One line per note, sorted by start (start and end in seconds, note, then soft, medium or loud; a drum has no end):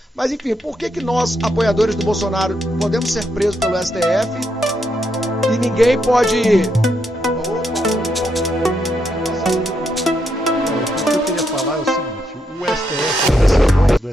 0.40 3.59 E2 medium
0.40 3.59 E3 medium
0.40 3.59 B3 medium
0.40 3.59 G4 medium
0.40 closed hi-hat medium
0.60 closed hi-hat soft
0.80 closed hi-hat medium
1.00 closed hi-hat soft
1.20 closed hi-hat medium
1.40 closed hi-hat soft
1.44 closed hi-hat medium
1.47 closed hi-hat medium
1.60 closed hi-hat medium
1.81 closed hi-hat soft
1.92 closed hi-hat soft
2.01 closed hi-hat medium
2.21 closed hi-hat soft
2.41 closed hi-hat medium
2.61 closed hi-hat soft
2.81 closed hi-hat medium
3.02 closed hi-hat soft
3.05 closed hi-hat medium
3.08 closed hi-hat medium
3.22 closed hi-hat medium
3.42 closed hi-hat medium
3.53 closed hi-hat soft
3.62 6.81 A2 medium
3.62 6.81 A3 medium
3.62 6.81 C4 medium
3.62 6.81 E4 medium
3.62 3.96 E5 loud
3.62 closed hi-hat medium
3.82 closed hi-hat soft
4.02 4.55 E5 medium
4.02 closed hi-hat medium
4.22 closed hi-hat soft
4.42 closed hi-hat medium
4.63 5.36 D5 medium
4.63 closed hi-hat soft
4.66 closed hi-hat medium
4.69 closed hi-hat medium
4.83 closed hi-hat medium
5.03 closed hi-hat soft
5.14 closed hi-hat soft
5.23 closed hi-hat medium
5.43 6.16 C5 medium
5.43 closed hi-hat soft
5.63 closed hi-hat medium
5.83 closed hi-hat soft
6.03 closed hi-hat medium
6.24 6.77 A4 medium
6.24 closed hi-hat soft
6.27 closed hi-hat medium
6.30 closed hi-hat medium
6.44 closed hi-hat medium
6.44 high tom medium
6.55 high tom medium
6.64 closed hi-hat soft
6.75 closed hi-hat soft
6.75 mid tom medium
6.84 10.03 E2 medium
6.84 10.03 E3 medium
6.84 7.18 B3 medium
6.84 10.03 B3 medium
6.84 10.03 E4 medium
6.84 11.63 B4 medium
6.84 7.18 B4 medium
6.84 closed hi-hat medium
6.84 riser medium
7.04 closed hi-hat medium
7.24 7.77 B3 medium
7.24 7.77 B4 medium
7.24 closed hi-hat medium
7.44 closed hi-hat medium
7.65 closed hi-hat medium
7.76 shaker soft
7.85 8.58 A3 medium
7.85 8.58 A4 medium
7.85 closed hi-hat soft
7.88 closed hi-hat medium
7.91 closed hi-hat medium
8.05 closed hi-hat medium
8.16 shaker medium
8.25 closed hi-hat medium
8.36 closed hi-hat soft
8.36 shaker medium
8.45 closed hi-hat medium
8.65 9.39 F#3 medium
8.65 9.39 F#4 medium
8.65 closed hi-hat medium
8.85 closed hi-hat medium
9.05 closed hi-hat medium
9.26 closed hi-hat medium
9.46 9.99 F#3 medium
9.46 9.99 F#4 medium
9.46 closed hi-hat soft
9.49 closed hi-hat medium
9.52 closed hi-hat medium
9.66 closed hi-hat medium
9.86 closed hi-hat medium
9.97 closed hi-hat soft
9.97 shaker medium
10.06 11.66 A2 medium
10.06 11.66 A3 medium
10.06 11.66 C4 medium
10.06 11.66 E4 medium
10.06 10.40 E4 medium
10.06 10.40 E5 medium
10.06 closed hi-hat medium
10.26 closed hi-hat medium
10.46 11.00 E4 medium
10.46 11.00 E5 medium
10.46 closed hi-hat medium
10.67 closed hi-hat medium
10.87 closed hi-hat medium
10.98 shaker medium
11.07 11.80 D4 medium
11.07 11.80 D5 medium
11.07 closed hi-hat soft
11.11 closed hi-hat medium
11.14 closed hi-hat medium
11.27 closed hi-hat medium
11.38 shaker medium
11.47 closed hi-hat medium
11.58 closed hi-hat soft
11.58 shaker medium
11.87 12.61 C4 medium
11.87 12.61 C5 medium
12.48 reverse cymbal medium
12.68 13.21 A3 medium
12.68 13.21 A4 medium
12.99 snare medium
13.08 snare medium
13.19 snare medium
13.28 13.67 E1 loud
13.28 13.97 E3 medium
13.28 13.97 B3 medium
13.28 13.97 G4 medium
13.28 kick loud
13.28 closed hi-hat medium
13.28 crash loud
13.28 sub drop medium
13.48 closed hi-hat medium
13.69 13.87 F#1 loud
13.69 closed hi-hat medium
13.89 13.97 E1 loud
13.89 closed hi-hat medium